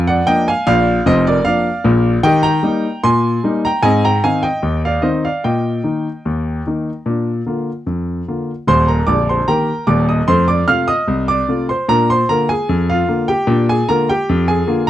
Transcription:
Already playing: F2
0.07 D5 F#5
0.26 F3 A#3 D4 D#5 G5
0.48 F5 G#5
0.67 A#1 A#2 D5 F5
1.06 F1 F2 C5 D#5
1.27 A#4 D5
1.44 F3 A#3 D4 D5 F5
1.84 A#1 A#2
2.23 D#3 G4 D#5 G5
2.43 G5 A#5
2.63 G3 A#3 D#4
3.04 A#2 G#5 C6
3.44 G3 A#3 D#4
3.65 G5 A#5
3.83 G#2 C4 D#5 G#5
4.05 G5 A#5
4.24 D#3 C4 D#4 F5 G#5
4.43 D#5 G5
4.63 D#2
4.85 D5 F5
5.02 D#3 C4 D#4 C5 D#5
5.25 D5 F5
5.44 A#2 D#5 G5
5.84 D#3 A#3 D#4
6.25 D#2
6.67 D#3 A#3 D#4
7.06 A#2 D4
7.46 D3 A#3 F4
7.86 F2
8.28 D3 A#3 F4
8.67 D#1 D#2 C5 C6
8.88 A#4 A#5
9.07 A#0 A#1 D5 D6
9.29 C5 C6
9.47 D#3 A#3 G4 A#4 G5 A#5
9.87 D#1 D#2 D5 D6
10.09 D#5 D#6
10.28 F2 A3 C5 C6
10.48 D5 D6
10.68 C3 A3 F4 F5 F6
10.88 D#5 D#6
11.08 C2
11.28 D5 D6
11.49 C3 A3 F4
11.69 C5 C6
11.88 A#2 D4 A#4 A#5
12.10 C5 C6
12.29 D3 A#3 F4 A#4 A#5
12.49 G#4 G#5
12.69 F2
12.90 F4 F5
13.09 D3 A#3 F4
13.28 G4 G5
13.47 A#2 D4
13.69 G#4 G#5
13.89 D3 A#3 F4 A#4 A#5
14.09 G4 G5
14.29 F2
14.48 G#4 G#5
14.67 D3 A#3 F4

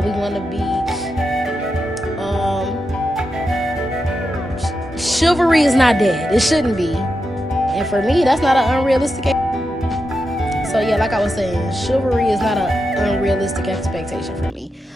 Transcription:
0.00 E3 E4 G4 E5 G5 B5, bombo low
0.30 B3 E4 G4 E5 G5 B5
0.46 E4 E5 B5
0.58 B2 E4 G4 E5 G5 B5, bombo low
0.88 B3 E4 G4 E5 F#5 G5 A5, bombo low
0.92 B5
1.01 E4 E5 G5 B5
1.16 D3 A4 D5 F#5 G5, bombo low
1.21 F#5
1.46 A3 D4 F#4 A4 D5 F#5
1.59 B4 E5 F#5
1.63 D5
1.73 A2 A4 D5, bombo low
1.78 D5 F#5
2.03 A3 D4 F#4 A4 D5 F#5, bombo rim, bombo low
2.19 D5 F#5
2.32 G2 G4 B4 D5 G5 B5, bombo low
2.59 B3 D4 G4 B4 G5
2.64 D5 B5
2.76 B4 D5 B5
2.89 D3 G4, bombo low
2.93 B4 D5 G5 B5
3.16 B3 D4 G4 F#5 A5, bombo rim, bombo low
3.20 B4 D5 G5 B5
3.32 D5 E5 G5 B5
3.37 B4
3.47 B2 B4 D5 F#5, bombo low
3.75 B3 D4 F#4 A4 B4 D5 F#5, bombo low
3.91 B4 D5 E5 F#5
4.05 F#2 B4 D5 F#5, bombo low
4.34 B3 D4 F#4 B4 D5 F#5, bombo rim, bombo low
4.50 D5 F#5
4.63 E3 E4 B4 E5 G5 B5, bombo low
4.91 B3 E4 G4 E5 G5 B5
5.07 E4 E5 B5
5.20 B2 E4 B4 E5 G5 B5, bombo low
5.47 B3 E4 G4 E5 G5 B5, bombo rim, bombo low
5.52 F#5 A5
5.63 E4 E5 G5
5.77 D3 A4 D5 F#5, bombo low
6.05 A3 D4 F#4 A4 D5 F#5
6.20 B4 D5 E5 F#5
6.34 A2 A4 D5 F#5, bombo low
6.63 A3 D4 F#4 A4 D5 F#5, bombo rim, bombo low
6.79 D5 F#5
6.93 G2 G4 B4 D5 G5 B5, bombo low
7.21 B3 D4 G4 B4 D5 G5 B5
7.36 B4 D5 B5
7.49 D3 G4 B4 D5 G5 B5, bombo low
7.79 B3 D4 G4 B4 D5 E5 G5 B5, bombo rim, bombo low
7.93 B4 D5 F#5 B5
8.09 B2 B4 D5 F#5, bombo low
8.22 E5 A5
8.37 B3 D4 F#4 B4 D5 F#5 B5, bombo low
8.52 D5 F#5
8.66 F#2 B4 D5 F#5, bombo low
8.95 B3 D4 F#4 B4 D5 F#5, bombo rim, bombo low
9.10 D5 F#5
9.24 E3 E4 G4 E5 G5 B5, bombo low
9.52 B3 E4 G4 E5 G5 B5
9.67 E4 E5 B5
9.81 B2 E4 G4 E5 G5 B5, bombo low
10.09 B3 E4 G4 E5 G5 A5 B5, bombo rim, bombo low
10.26 E4 E5 G5 B5
10.38 D3 A4 D5 F#5, bombo low
10.65 A3 D4 F#4 A4 D5 E5
10.69 D5 F#5
10.83 D5 E5 F#5
10.97 A2 A4 D5 F#5, bombo low
11.25 A3 D4 F#4 A4 D5 F#5, bombo rim, bombo low
11.41 D5 F#5
11.53 G2 G4 B4 D5 G5 B5, bombo low
11.82 B3 D4 G4 B4 D5 G5 B5
11.97 B4 D5 B5
12.11 D3 G4 B4 D5 G5 B5, bombo low
12.40 B3 D4 G4 B4 D5 G5 A5 B5, bombo rim, bombo low
12.54 B4 D5 G5 B5
12.67 B2 B4 D5 F#5, bombo low
12.93 A4 D5
12.99 B3 D4 F#4 B4 D5 F#5, bombo low
13.07 B4 E5
13.13 D5 F#5
13.23 B4 D5
13.27 F#2 B4 D5 F#5, bombo low
13.55 B3 D4 F#4 B4 D5 F#5, bombo rim, bombo low
13.70 D5 F#5
13.84 E3 E4 B4 E5 G5 B5, bombo low
14.12 B3 E4 G4 E5 G5 B5
14.29 E4 E5 B5
14.42 B2 E4 B4 E5 G5 B5, bombo low

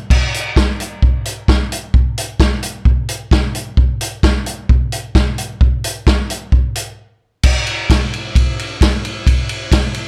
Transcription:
0.10 kick, crash
0.34 closed hi-hat
0.56 kick, snare
0.80 closed hi-hat
1.02 kick
1.25 closed hi-hat
1.48 kick, snare
1.72 closed hi-hat
1.94 kick
2.18 closed hi-hat
2.40 kick, snare
2.63 closed hi-hat
2.85 kick
3.09 closed hi-hat
3.31 kick, snare
3.55 closed hi-hat
3.77 kick
4.01 closed hi-hat
4.23 kick, snare
4.46 closed hi-hat
4.69 kick
4.92 closed hi-hat
5.15 kick, snare
5.38 closed hi-hat
5.61 kick
5.84 closed hi-hat
6.07 kick, snare
6.30 closed hi-hat
6.52 kick
6.75 closed hi-hat
7.43 kick, crash
7.67 ride
7.90 kick, snare, ride
8.14 ride
8.35 kick, ride
8.59 ride
8.81 kick, snare, ride
9.05 ride
9.27 kick, ride
9.49 ride
9.72 kick, snare, ride
9.94 ride

